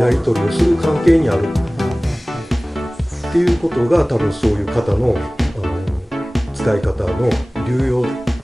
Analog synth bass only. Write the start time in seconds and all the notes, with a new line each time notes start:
0.12 E2
0.35 E3
0.71 E2
0.83 E2
1.19 E2
1.31 E2
1.55 E2
1.80 E2
2.03 D2
2.28 D3
2.64 D2
2.76 D2
3.11 D2
3.23 D2
3.47 D2
3.72 D2
3.96 D2
4.19 D3
4.55 D2
4.67 D2
5.03 D2
5.15 D2
5.39 D2
5.63 D2
5.87 C#2
6.11 C#3
6.47 C#2
6.60 C#2
6.95 C#2
7.07 C#2
7.31 C#2
7.55 C#2
7.79 C#2
8.04 C#3